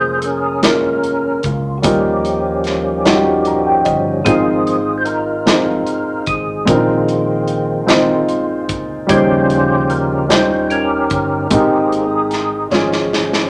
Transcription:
0.00 1.40 F1 medium
0.00 0.23 G#3 medium
0.00 0.23 A#3 medium
0.00 0.24 C#4 medium
0.00 0.24 F4 medium
0.00 0.60 G#4 medium
0.00 0.24 A#4 medium
0.00 0.18 C5 medium
0.18 0.24 A4 medium
0.22 1.41 C#4 medium
0.22 1.48 A#4 medium
0.22 closed hi-hat soft
0.62 1.44 G#3 soft
0.62 1.44 A#3 soft
0.62 1.45 C#4 soft
0.62 1.45 F4 soft
0.62 1.45 A#4 medium
0.62 snare medium
0.62 closed hi-hat medium
1.03 closed hi-hat soft
1.43 1.81 C#2 medium
1.43 1.79 F4 medium
1.43 kick medium
1.43 closed hi-hat soft
1.78 1.84 F#4 soft
1.82 3.81 D#2 medium
1.82 3.01 D#3 soft
1.82 4.21 F3 soft
1.82 2.64 G3 medium
1.82 4.21 G3 soft
1.82 3.81 A#3 soft
1.82 4.21 C#4 soft
1.82 2.65 C#4 medium
1.82 2.65 D#4 medium
1.82 2.66 F4 soft
1.82 3.81 G4 medium
1.82 2.66 A#4 medium
1.82 kick medium
1.82 closed hi-hat medium
2.25 closed hi-hat soft
2.64 snare soft
2.64 closed hi-hat soft
3.04 3.86 G3 medium
3.04 3.86 C#4 soft
3.04 3.87 D#4 medium
3.04 3.87 F4 soft
3.04 3.13 F#4 medium
3.04 snare medium
3.04 closed hi-hat medium
3.15 3.91 G4 medium
3.45 3.65 A#5 soft
3.45 closed hi-hat soft
3.67 3.85 G5 soft
3.85 4.23 G1 medium
3.85 4.23 D#5 medium
3.85 kick medium
3.85 closed hi-hat soft
4.25 6.23 G#1 medium
4.25 5.43 G#2 soft
4.25 4.79 F3 soft
4.25 5.06 G#3 medium
4.25 4.79 A#3 soft
4.25 4.79 C4 medium
4.25 5.07 C4 medium
4.25 5.07 D#4 medium
4.25 5.05 F4 medium
4.25 5.08 F4 medium
4.25 4.95 G#4 medium
4.25 5.08 C5 medium
4.25 kick medium
4.25 closed hi-hat medium
4.67 closed hi-hat soft
4.98 5.05 C5 medium
5.05 6.23 D#4 soft
5.05 6.23 F4 medium
5.05 6.22 A#4 medium
5.05 closed hi-hat soft
5.46 5.83 F3 soft
5.46 6.27 G#3 soft
5.46 5.82 A#3 soft
5.46 5.82 C4 soft
5.46 6.28 C4 soft
5.46 6.28 D#4 soft
5.46 6.29 F4 soft
5.46 6.29 C5 medium
5.46 snare medium
5.46 closed hi-hat medium
5.87 closed hi-hat soft
6.26 6.64 G#1 medium
6.26 6.68 G#4 medium
6.26 kick medium
6.26 closed hi-hat soft
6.65 8.70 A#1 medium
6.65 7.84 A#2 soft
6.65 7.83 D#3 soft
6.65 7.48 G#3 medium
6.65 7.86 G#3 soft
6.65 7.48 C4 medium
6.65 7.88 C4 soft
6.65 6.74 D4 soft
6.65 8.64 F4 medium
6.65 7.49 F4 soft
6.65 7.49 A#4 medium
6.65 kick medium
6.65 closed hi-hat medium
6.74 7.52 D#4 medium
7.08 closed hi-hat soft
7.48 closed hi-hat soft
7.86 8.24 D#3 soft
7.86 8.69 G#3 medium
7.86 8.24 G#3 soft
7.86 8.69 C4 medium
7.86 8.25 C4 soft
7.86 8.70 D#4 medium
7.86 8.70 F4 medium
7.86 8.70 C5 medium
7.86 snare medium
7.86 closed hi-hat medium
8.29 closed hi-hat soft
8.69 9.06 C#2 medium
8.69 kick medium
8.69 closed hi-hat soft
9.07 11.07 D#2 medium
9.07 10.26 C#3 soft
9.07 10.26 D#3 soft
9.07 10.26 F3 soft
9.07 9.89 G3 medium
9.07 10.26 G3 soft
9.07 9.90 C#4 medium
9.07 10.26 C#4 soft
9.07 9.90 D#4 medium
9.07 9.91 F4 medium
9.07 10.26 F4 medium
9.07 10.26 G4 medium
9.07 9.91 C5 medium
9.07 kick medium
9.07 closed hi-hat medium
9.11 9.93 C5 medium
9.50 closed hi-hat soft
9.90 10.31 A#4 medium
9.90 closed hi-hat soft
10.28 11.10 G3 medium
10.28 11.11 C#4 soft
10.28 11.11 D#4 soft
10.28 11.12 F4 soft
10.28 10.68 C5 medium
10.28 11.12 C5 medium
10.28 snare medium
10.28 closed hi-hat medium
10.70 11.47 C#4 medium
10.70 11.47 G4 medium
10.70 11.54 A#4 medium
10.70 closed hi-hat soft
11.10 11.48 G1 medium
11.10 kick medium
11.10 closed hi-hat soft
11.50 12.68 G#1 medium
11.50 12.68 G#2 soft
11.50 12.32 G#3 medium
11.50 12.05 A#3 soft
11.50 12.32 C4 medium
11.50 12.05 C4 soft
11.50 12.33 D#4 medium
11.50 12.69 D#4 soft
11.50 12.04 G4 soft
11.50 12.33 G4 medium
11.50 12.68 G#4 medium
11.50 12.34 A#4 medium
11.50 kick medium
11.50 closed hi-hat medium
11.92 closed hi-hat soft
12.31 snare soft
12.31 closed hi-hat soft
12.71 13.48 G#1 medium
12.71 13.49 F3 soft
12.71 13.49 G#3 soft
12.71 13.49 G#3 medium
12.71 13.49 C#4 medium
12.71 13.49 C#4 soft
12.71 13.49 F4 medium
12.71 13.49 G#4 medium
12.71 snare soft
12.92 snare soft
13.13 snare soft
13.33 snare medium

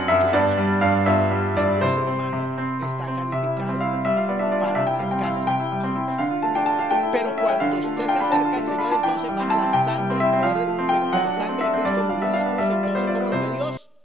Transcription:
0.00 0.09 F#2 medium
0.00 0.31 F#3 medium
0.00 0.29 C4 medium
0.00 0.29 D4 medium
0.00 0.34 F#5 loud
0.08 0.32 F#2 medium
0.08 0.32 E5 loud
0.33 0.80 G2 medium
0.33 1.02 B3 medium
0.33 1.02 D4 medium
0.33 0.81 D5 loud
0.58 1.05 G3 medium
0.81 1.05 G2 medium
0.81 1.06 F5 loud
1.06 1.55 G2 medium
1.06 1.78 B3 soft
1.06 1.78 F4 soft
1.06 1.56 E5 medium
1.31 1.80 G3 medium
1.57 1.81 G2 medium
1.57 1.82 D5 medium
1.81 2.31 C3 medium
1.81 2.06 C4 soft
1.81 3.29 E4 soft
1.81 2.57 C5 medium
2.07 2.56 C4 medium
2.33 2.81 C3 medium
2.58 3.06 C4 medium
2.82 3.31 C3 medium
3.08 3.32 C4 medium
3.32 4.03 C3 soft
3.32 3.81 E5 medium
3.46 3.65 E4 soft
3.57 3.76 G3 soft
3.69 3.88 C4 soft
3.81 4.00 E4 soft
3.81 4.05 F5 medium
3.93 4.05 C4 soft
4.05 4.75 G3 soft
4.05 4.17 E5 medium
4.17 4.36 F4 soft
4.17 4.29 F5 medium
4.28 4.48 B3 soft
4.28 4.41 D5 soft
4.39 4.60 D4 soft
4.39 4.52 E5 medium
4.52 4.72 F4 soft
4.52 4.64 D5 medium
4.64 4.77 D4 soft
4.64 4.76 F5 medium
4.75 5.46 C3 soft
4.75 4.88 E5 medium
4.87 5.07 E4 soft
4.87 5.00 G5 medium
4.99 5.19 G3 soft
4.99 5.12 F5 soft
5.11 5.32 C4 soft
5.11 5.24 G5 medium
5.23 5.44 E4 soft
5.23 5.48 F5 medium
5.36 5.56 C4 soft
5.47 6.18 C3 soft
5.47 6.20 G5 medium
5.59 5.79 E4 soft
5.72 5.91 G3 soft
5.84 6.03 C4 soft
5.95 6.15 E4 soft
6.08 6.20 C4 soft
6.18 6.89 D3 medium
6.18 6.43 F5 medium
6.31 6.50 F4 soft
6.42 6.62 A3 soft
6.42 6.55 A5 medium
6.55 6.75 D4 soft
6.55 6.67 G5 medium
6.66 6.86 F4 soft
6.66 6.79 A5 medium
6.79 6.91 D4 soft
6.79 6.91 F5 medium
6.91 7.13 A3 medium
6.91 7.38 G5 medium
7.03 7.22 E4 soft
7.14 7.34 A3 soft
7.26 7.45 C#4 soft
7.38 7.57 E4 soft
7.38 7.50 E5 medium
7.49 7.62 C#4 soft
7.49 7.61 G5 medium
7.60 8.31 D3 medium
7.60 8.08 F5 medium
7.72 7.92 F4 soft
7.84 8.04 A3 soft
7.97 8.16 D4 soft
8.08 8.28 F4 soft
8.08 8.21 G5 medium
8.20 8.40 D4 soft
8.20 8.32 B5 medium
8.32 9.01 D3 medium
8.32 8.79 A5 loud
8.45 8.64 F4 soft
8.56 8.75 A3 soft
8.68 8.87 D4 medium
8.78 8.98 F4 medium
8.78 8.91 B5 medium
8.91 9.03 D4 medium
8.91 9.03 A5 medium
9.03 9.72 E3 medium
9.03 9.51 G5 medium
9.17 9.35 E4 soft
9.29 9.47 G3 soft
9.40 9.58 C4 medium
9.50 9.70 E4 medium
9.50 9.74 A5 medium
9.63 9.74 C4 soft
9.73 10.41 C3 medium
9.73 10.20 G5 medium
9.86 10.04 E4 soft
9.98 10.16 G3 soft
10.10 10.28 C4 medium
10.20 10.39 E4 medium
10.20 10.43 E5 medium
10.33 10.44 C4 medium
10.43 11.12 F3 medium
10.43 10.90 F5 medium
10.55 10.74 F4 soft
10.67 10.86 A3 soft
10.79 10.97 C4 medium
10.89 11.09 F4 medium
10.89 11.13 G5 medium
11.02 11.14 C4 soft
11.13 11.83 F#3 medium
11.13 11.61 F#5 medium
11.24 11.44 D4 soft
11.37 11.56 A3 soft
11.49 11.68 C4 soft
11.61 11.80 D4 soft
11.61 11.85 E5 medium
11.73 11.85 C4 medium
11.85 12.09 G3 medium
11.85 12.09 D5 medium
11.98 12.17 D4 soft
12.09 12.29 G3 soft
12.09 12.21 F5 medium
12.22 12.41 B3 soft
12.22 12.34 E5 medium
12.34 12.53 D4 soft
12.34 12.58 F5 medium
12.46 12.58 B3 soft
12.58 12.82 G3 medium
12.58 12.83 E5 medium
12.71 12.90 F4 soft
12.83 13.03 G3 soft
12.83 12.95 D5 soft
12.95 13.15 B3 soft
12.95 13.07 C5 medium
13.07 13.27 F4 soft
13.07 13.32 D5 medium
13.20 13.32 B3 soft
13.32 13.77 C3 soft
13.32 13.77 C4 soft
13.32 13.77 E4 soft
13.32 13.77 C5 medium

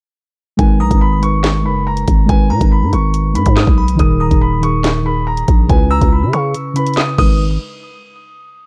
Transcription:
0.57 0.82 G#1 loud
0.57 0.83 G#3 loud
0.57 0.84 D#4 medium
0.57 0.85 A#4 medium
0.57 0.78 G#5 medium
0.57 kick loud
0.57 closed hi-hat medium
0.63 0.86 B4 loud
0.80 0.90 B1 loud
0.80 0.99 A#5 medium
0.80 2.25 D#6 medium
0.88 1.67 G#1 loud
0.88 1.15 G#3 medium
0.88 1.15 D#4 medium
0.88 1.16 A#4 medium
0.88 kick loud
0.88 closed hi-hat medium
0.94 1.17 B4 medium
1.01 1.20 B5 medium
1.20 1.55 G#3 medium
1.20 1.55 D#4 medium
1.20 1.56 A#4 medium
1.20 1.63 C#6 medium
1.20 closed hi-hat medium
1.25 1.57 B4 medium
1.44 snare loud
1.44 clap medium
1.44 closed hi-hat medium
1.62 2.06 F#1 loud
1.62 2.14 G#3 medium
1.62 2.15 D#4 medium
1.62 2.16 A#4 medium
1.62 1.84 B5 medium
1.68 2.17 B4 medium
1.87 2.27 A#5 medium
1.97 closed hi-hat medium
2.08 2.28 G#1 loud
2.08 kick medium
2.08 closed hi-hat medium
2.26 2.52 G#1 loud
2.26 2.52 G#3 loud
2.26 2.53 D#4 medium
2.26 2.54 A#4 medium
2.26 2.48 G#5 medium
2.26 kick loud
2.26 closed hi-hat medium
2.31 2.55 B4 loud
2.50 2.60 B2 loud
2.50 3.74 A#5 medium
2.50 2.69 A#5 medium
2.58 2.84 G#1 loud
2.58 3.18 G#3 medium
2.58 3.19 D#4 medium
2.58 3.20 A#4 medium
2.58 kick loud
2.58 closed hi-hat medium
2.64 3.21 B4 medium
2.72 2.90 B5 medium
2.82 2.92 G#2 loud
2.93 3.37 G#1 loud
2.93 3.33 C#6 medium
2.93 closed hi-hat medium
3.14 closed hi-hat medium
3.33 3.46 G#2 loud
3.33 3.84 G#3 medium
3.33 3.85 D#4 medium
3.33 3.86 A#4 medium
3.33 3.54 B5 medium
3.33 closed hi-hat medium
3.39 3.87 B4 medium
3.46 3.66 G#2 loud
3.46 kick medium
3.46 closed hi-hat medium
3.57 3.97 D#6 medium
3.57 snare loud
3.57 clap loud
3.67 3.98 B1 loud
3.67 kick loud
3.78 3.98 B5 medium
3.88 closed hi-hat medium
3.95 4.30 D#1 loud
3.95 4.22 D#3 loud
3.95 4.23 D#4 medium
3.95 4.24 G#4 medium
3.95 kick loud
3.95 closed hi-hat medium
4.00 4.25 A#4 loud
4.00 4.18 D#6 medium
4.20 4.39 A#5 medium
4.20 5.65 D#6 medium
4.29 5.44 D#1 loud
4.29 4.55 D#3 medium
4.29 4.56 D#4 medium
4.29 4.57 G#4 medium
4.29 kick loud
4.29 closed hi-hat medium
4.34 4.58 A#4 medium
4.41 4.60 B5 medium
4.60 4.95 D#3 medium
4.60 4.96 D#4 medium
4.60 4.97 G#4 medium
4.60 5.03 C#6 medium
4.60 closed hi-hat medium
4.65 4.97 A#4 medium
4.84 snare loud
4.84 clap medium
4.84 closed hi-hat medium
5.03 5.54 D#3 medium
5.03 5.55 D#4 medium
5.03 5.56 G#4 medium
5.03 5.24 B5 medium
5.08 5.57 A#4 medium
5.27 5.67 A#5 medium
5.37 closed hi-hat medium
5.48 5.69 A#1 loud
5.48 kick medium
5.48 closed hi-hat medium
5.67 6.00 C#2 loud
5.67 5.93 C#3 loud
5.67 5.94 C#4 medium
5.67 5.95 E4 medium
5.67 5.88 G#5 medium
5.67 kick loud
5.67 closed hi-hat medium
5.72 5.96 B4 loud
5.91 6.09 A#5 medium
5.91 6.93 E6 medium
5.99 6.24 C#2 loud
5.99 6.58 C#3 medium
5.99 6.59 C#4 medium
5.99 6.60 E4 medium
5.99 kick loud
5.99 closed hi-hat medium
6.04 6.61 B4 medium
6.12 6.31 B5 medium
6.23 6.33 C#3 loud
6.33 6.55 C#3 loud
6.33 6.73 C#6 medium
6.33 cross-stick loud
6.33 closed hi-hat medium
6.54 closed hi-hat medium
6.74 7.17 C#3 medium
6.74 7.18 C#4 medium
6.74 7.19 E4 medium
6.74 6.95 B5 medium
6.74 closed hi-hat loud
6.79 7.17 B4 medium
6.86 closed hi-hat medium
6.94 7.17 D#6 medium
6.94 snare loud
6.94 closed hi-hat medium
6.98 clap loud
6.98 closed hi-hat medium
7.18 7.58 G#1 loud
7.18 7.38 G#3 medium
7.18 7.38 D#4 medium
7.18 7.38 A#4 medium
7.18 7.38 B4 loud
7.18 7.38 D#6 medium
7.18 kick loud
7.18 crash medium

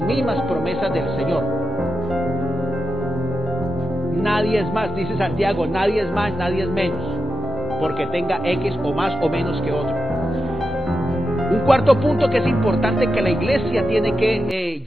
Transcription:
0.00 0.12 F2 medium
0.00 0.12 C3 soft
0.00 0.12 C4 medium
0.00 0.12 C#4 soft
0.00 0.12 G#4 medium
0.00 0.12 C5 medium
0.00 0.12 G#5 medium
0.08 0.89 A#1 soft
0.08 0.30 C#5 soft
0.23 0.44 A#4 soft
0.36 0.80 C#4 soft
0.36 0.48 C#5 soft
0.36 0.49 G5 medium
0.50 0.72 A#2 soft
0.63 0.85 A#4 soft
0.77 0.88 C#5 soft
0.77 0.90 G5 soft
0.90 1.76 C2 medium
0.90 1.14 C#5 medium
1.05 1.28 A#4 soft
1.20 1.68 C#4 soft
1.20 1.33 C#5 soft
1.20 1.33 E5 medium
1.34 1.58 G2 soft
1.49 1.73 A#4 soft
1.62 1.77 C#5 soft
1.62 1.77 E5 soft
1.78 3.56 F2 medium
1.78 2.03 C5 soft
1.95 2.19 G#4 soft
2.09 2.58 C4 soft
2.09 2.23 C5 soft
2.09 2.24 F5 medium
2.25 2.50 C3 soft
2.41 2.71 C#4 soft
2.41 2.65 G#4 soft
2.58 2.70 C5 soft
2.58 2.71 F5 soft
2.72 3.19 C4 soft
2.72 2.95 C5 soft
2.88 3.10 G#4 soft
3.01 3.14 C3 soft
3.01 3.14 C5 soft
3.01 3.14 F5 soft
3.15 3.40 C3 soft
3.31 3.60 C4 soft
3.31 3.54 G#4 soft
3.46 3.59 C5 soft
3.46 3.59 F5 soft
3.60 5.25 F2 soft
3.75 3.98 C3 soft
3.90 4.12 C4 soft
4.04 4.26 F4 soft
4.19 4.41 A4 soft
4.34 4.55 C5 soft
4.47 4.69 F5 soft
4.60 4.82 A5 soft
4.74 4.96 F5 soft
4.88 5.10 A4 soft
5.01 5.23 F4 soft
5.13 5.28 C3 soft
5.29 6.08 E2 soft
5.42 5.64 E3 soft
5.57 5.78 C4 soft
5.71 5.92 G4 soft
5.85 6.06 A#4 soft
6.00 6.11 C5 medium
6.12 6.88 F2 medium
6.23 6.44 C3 soft
6.38 6.58 C4 soft
6.51 6.71 F4 soft
6.65 6.85 A4 soft
6.78 6.90 C5 medium
6.91 8.47 C2 soft
7.03 7.24 G2 soft
7.17 7.37 C4 soft
7.30 7.51 G4 soft
7.43 7.64 E5 soft
7.56 7.77 C5 soft
7.70 7.91 G5 medium
7.84 8.04 E6 medium
7.97 8.18 G5 soft
8.10 8.32 E5 soft
8.22 8.45 G4 soft
8.38 8.51 G2 soft
8.51 9.29 B1 medium
8.64 8.85 B2 soft
8.78 8.99 D4 soft
8.91 9.12 G4 soft
9.06 9.26 F5 medium
9.21 9.32 D5 soft
9.33 10.09 C2 medium
9.45 9.66 G2 soft
9.58 9.79 C4 soft
9.71 9.92 G4 soft
9.84 10.05 E5 medium
9.96 10.09 C5 medium
10.10 10.85 E2 medium
10.22 10.43 E3 soft
10.34 10.55 C4 soft
10.49 10.69 G4 soft
10.61 10.82 G5 medium
10.74 10.88 C5 medium
10.87 11.63 F2 medium
11.00 11.21 C3 soft
11.13 11.34 C4 soft
11.27 11.48 G#4 medium
11.38 11.60 F5 medium
11.52 11.65 C5 medium
11.66 12.42 G#1 medium
11.80 12.00 G#2 medium
11.93 12.13 C4 medium
12.06 12.27 F4 soft
12.18 12.40 F5 medium
12.33 12.46 C5 medium
12.45 13.23 A1 medium
12.58 12.79 A2 soft
12.70 12.92 C4 medium
12.84 13.06 F4 soft
12.97 13.19 D#5 medium
13.10 13.24 C5 medium
13.22 14.04 A#1 medium
13.36 13.59 F2 soft
13.50 13.73 G#3 soft
13.64 13.87 F4 soft
13.77 14.01 C#5 medium
13.93 14.07 G#4 soft
14.06 14.51 B1 medium
14.21 14.45 B2 soft
14.33 14.51 G#3 soft
14.48 14.51 F4 soft

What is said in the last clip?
mismas promesas del Señor. Nadie es más, dice Santiago, nadie es más, nadie es menos, porque tenga X o más o menos que otro. Un cuarto punto que es importante que la iglesia tiene que eh,